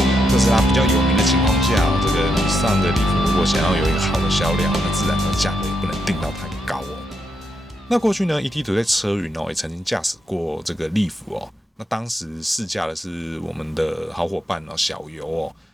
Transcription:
Already playing: C3 B4
0.00 C2 G3 C4
0.28 C2, closed hi-hat
0.45 closed hi-hat
0.57 C2 C3 G3 C4, kick, closed hi-hat
0.87 C2 G3 C4, closed hi-hat
1.16 C2 C3 G3 C4, snare, closed hi-hat
1.45 C5, kick, closed hi-hat
1.63 closed hi-hat
1.74 G1 G2 D3 G3 D5, kick, closed hi-hat
2.06 G1, closed hi-hat
2.34 G1 G2 D3 G3 E5, snare, closed hi-hat
2.66 G1, closed hi-hat
2.95 G1 G2 D3 G3 D5, kick, closed hi-hat
3.25 G1 D3 G3, closed hi-hat
3.54 G1 G2 D3 G3 G5, snare, closed hi-hat
3.83 E5, kick, closed hi-hat
4.13 G1 G2 D3 G3 D5, kick, closed hi-hat
4.43 G1 C5, closed hi-hat
4.59 closed hi-hat
4.72 G1 G2 D3 G3 D5, snare, closed hi-hat
5.03 G1, closed hi-hat
5.19 closed hi-hat
5.32 G1 G2 D3 G3, kick, closed hi-hat
5.62 G1 D3 G3, closed hi-hat
5.93 G1 G2 D3 G3, snare, closed hi-hat
6.21 C5, kick, closed hi-hat
6.37 closed hi-hat
6.50 C2 C3 G3 C4 D5, kick, closed hi-hat
6.80 C2, closed hi-hat
7.10 C2 C3 G3 C4 E5, snare, closed hi-hat
7.39 C2, closed hi-hat
7.69 C2 C3 G3 C4 D5, kick, closed hi-hat
7.99 C2 G3 C4, closed hi-hat
8.29 C2 C3 G3 C4 C5, snare, closed hi-hat
8.59 kick, closed hi-hat
8.89 G1 G2 D3 G3 B4, kick, closed hi-hat
9.18 G1, closed hi-hat
9.34 closed hi-hat
9.47 G1 G2 D3 G3, snare, closed hi-hat
9.77 G1, closed hi-hat
9.94 closed hi-hat
10.08 G1 G2 D3 G3, kick, closed hi-hat
10.36 G1 D3 G3, closed hi-hat
10.66 G1 G2 D3 G3, snare
10.96 snare
11.11 snare

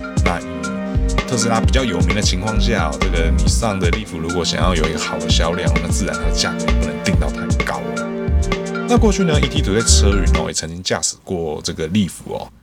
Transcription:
Already playing: G3 C4 D#5
0.04 claves
0.17 A#4, kick, shaker
0.26 cross-stick
0.40 shaker
0.64 claves, shaker
0.95 G1, kick
1.09 G1, shaker
1.18 cross-stick
1.32 shaker
1.41 claves
1.55 shaker
1.64 C2, kick
1.78 shaker
1.88 claves
2.00 kick, shaker
2.10 cross-stick
2.23 kick, shaker
2.47 claves, shaker
2.55 G1
2.78 kick, claves
2.92 shaker
3.01 G1, cross-stick
3.16 shaker
3.24 C2
3.38 G1, shaker
3.47 A#1 F3, kick
3.61 shaker
3.66 A#3
3.71 claves
3.83 kick, shaker
3.93 A4, cross-stick
4.07 shaker
4.29 claves, shaker
4.36 D5
4.61 F1, kick
4.76 F1, shaker
4.84 cross-stick
4.98 shaker
5.06 claves
5.20 shaker
5.30 A#1, kick
5.43 shaker
5.53 claves
5.67 kick, shaker
5.76 cross-stick
5.89 kick, shaker
6.13 claves, shaker
6.23 F1
6.45 claves
6.59 shaker
6.68 A#1, cross-stick
6.82 shaker
7.05 shaker
7.13 G1, kick
7.28 shaker
7.37 G4, claves
7.50 kick, shaker
7.60 cross-stick
7.74 shaker
7.97 claves, shaker
8.28 D2, kick
8.42 D1, shaker
8.52 cross-stick
8.66 shaker
8.75 claves
8.88 shaker
8.97 G1, kick
9.11 shaker
9.20 claves
9.33 kick, shaker
9.43 cross-stick
9.56 kick, shaker
9.80 claves, shaker
9.88 D2
10.11 F1, claves
10.25 C2, shaker
10.35 cross-stick

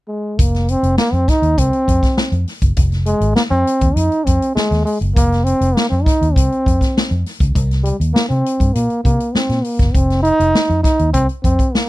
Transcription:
0.08 G#3
0.39 F1 A#3, kick, closed hi-hat
0.54 snare, closed hi-hat
0.68 C4, closed hi-hat
0.83 F1, closed hi-hat
0.98 A#3, muted fingered electric bass stroke, snare
1.13 F2 C4, closed hi-hat
1.28 D#4, kick, snare, closed hi-hat
1.42 D#2, closed hi-hat
1.58 C2 C4, kick, closed hi-hat
1.73 closed hi-hat
1.88 F2, kick, closed hi-hat
2.03 kick, snare, closed hi-hat
2.18 snare
2.32 F2, closed hi-hat
2.47 snare, open hi-hat
2.62 F#1, kick, closed hi-hat
2.76 F1, kick, closed hi-hat
2.92 snare, closed hi-hat
3.06 G#3, closed hi-hat
3.21 G#1, closed hi-hat
3.36 A#3, snare
3.50 F2 C4, closed hi-hat
3.67 closed hi-hat
3.81 D#2, kick, closed hi-hat
3.95 F2 D#4, closed hi-hat
4.12 closed hi-hat
4.25 F2 C4, kick, closed hi-hat
4.42 closed hi-hat
4.55 G#3, muted fingered electric bass stroke, snare
4.71 D#2, snare, closed hi-hat
4.85 G#3, open hi-hat
5.01 F#1, closed hi-hat
5.15 F1 A#3, kick, closed hi-hat
5.32 snare, closed hi-hat
5.44 C4, closed hi-hat
5.61 F1, closed hi-hat
5.75 A#3, snare
5.89 F2 C4, closed hi-hat
6.03 D#4, kick, snare
6.07 closed hi-hat
6.21 D#2, closed hi-hat
6.34 C2 C4, kick, closed hi-hat
6.52 closed hi-hat
6.66 F2, kick, closed hi-hat
6.81 kick, snare, closed hi-hat
6.97 snare
7.11 F2, closed hi-hat
7.26 snare, open hi-hat
7.40 C#2, kick, closed hi-hat
7.55 C2, kick, closed hi-hat
7.71 snare, closed hi-hat
7.83 G3, closed hi-hat
8.00 D#2, closed hi-hat
8.14 A#3, snare
8.29 C3 C4, closed hi-hat
8.46 closed hi-hat
8.60 G2, kick, closed hi-hat
8.74 A#2 A#3, closed hi-hat
8.90 closed hi-hat
9.04 C3 A#3, kick, closed hi-hat
9.20 closed hi-hat
9.34 C4, muted fingered electric bass stroke, snare
9.49 A#2, snare, closed hi-hat
9.64 A#3, open hi-hat
9.79 F#1, kick, snare, closed hi-hat
9.94 F1 C4, kick, closed hi-hat
10.10 snare, closed hi-hat
10.23 D#4, closed hi-hat
10.40 F1, closed hi-hat
10.55 muted fingered electric bass stroke, snare
10.70 F2, closed hi-hat
10.83 D#4, kick, snare, closed hi-hat
10.99 D#2, closed hi-hat
11.14 C2 C4, kick, closed hi-hat
11.29 closed hi-hat
11.43 F2 C4, kick, closed hi-hat
11.59 kick, closed hi-hat
11.74 A#3, snare

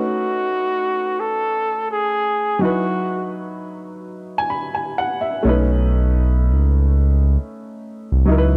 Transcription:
Already playing: A3 C#4 D#4 F#4 B4
1.20 A4
1.91 G#4
2.59 F#3 D#4 F#4
2.63 E4 B4
4.38 G#5
4.50 B5
4.75 G#5
4.98 F#5
5.21 E5
5.43 B1 A3 C#4
5.47 D#4 B4
6.51 C#2
8.12 C2
8.25 C#2 F#3 D#4 E4
8.31 A#4
8.38 B4

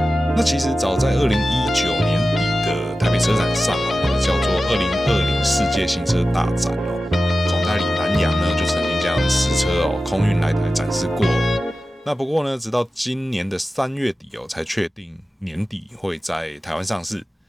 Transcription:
Already playing: D#2 C4 D#4 F4 A4 C5 F5
0.28 D#4 F4 A4 C5
0.63 D#4 F4 A4 C5
0.96 C2 D#4 F4 A4 C5
1.30 D#4 F4 A4 C5 A5
1.64 D#4 F4 A4 C5
1.68 F5
1.98 A1 D#4 F4 A4 C5
2.03 D#5
2.32 D#4 F4 A4 C5
2.37 F5
2.66 D#4 F4 A4 C5
3.00 A#1 B3 C#4 D4 F4 F#4 G#4 A4 C5
3.06 D#5
3.24 C#5
3.35 A#3 C#4 F4 G#4 C5
3.40 D#5
3.56 D#5
3.68 C#4 F4 G#4 C5
3.74 C#5
3.91 D#5
4.03 C2 C#4 F4 G#4 C5
4.09 D#5
4.26 C#5
4.37 C#4 F4 G#4 C5
4.42 D#5
4.59 D#5
4.71 C#4 F4 G#4 C5
4.76 C#5
4.92 D#5
5.05 C#2 C#4 F4 G#4 C5 F5
5.39 C#4 F4 G#4 C5
5.74 C#4 F4 G#4 C#5
6.08 A#1 C#4 F4 G#4 C5
6.42 C#4 F4 G#4 C5
6.77 C#4 F4 G#4 C5
7.11 F2 C4 D#4 F4 A4 C5 D#5
7.30 D#5
7.45 D#4 F4 A4 C5 D#5
7.64 D#5
7.79 D#4 F4 A4 C5 D#5
7.97 D#5
8.14 D#2 D#4 F4 A4 C5 D#5
8.33 D#5
8.47 D#4 F4 A4 C5 D#5
8.69 D#5
8.82 D#4 F4 A4 C5 D#5
9.02 D#5
9.16 C2 D#4 F4 A4 C5
9.50 D#4 F4 A4 C5
9.84 D#4 F4 A4 C5
10.17 A1 D#4 F4 A4 C5
10.53 D#4 F4 A4 C5
10.87 D#4 F4 A4 C5
11.21 A#1 A#3 C#4 F4 G#4 C#5 C6

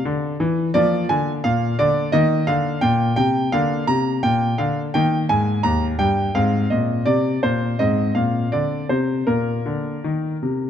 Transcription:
Already playing: D4
0.05 D3
0.40 E3
0.74 F3 A#3 D5
1.09 D3 G#5
1.44 A#2 F5
1.79 D3 D5
2.12 D#3 A#3 D#5
2.47 D3 F5
2.81 A#2 G5
3.16 C3 G5
3.52 D3 A#3 F5
3.87 C3 A#5
4.23 A#2 G5
4.58 D3 F5
4.94 D#3 A#3 G5
5.29 G#2 G#5
5.63 D#2 A#5
5.99 G2 G5
6.35 G#2 C4 F5
6.70 A#2 D#5
7.06 C3 D5
7.43 A#2 C5
7.79 G#2 C4 D#5
8.15 A#2 F5
8.52 D3 D5
8.89 C3 C5
9.27 A#2 A#3 A#4
9.66 D3
10.04 D#3
10.43 C3

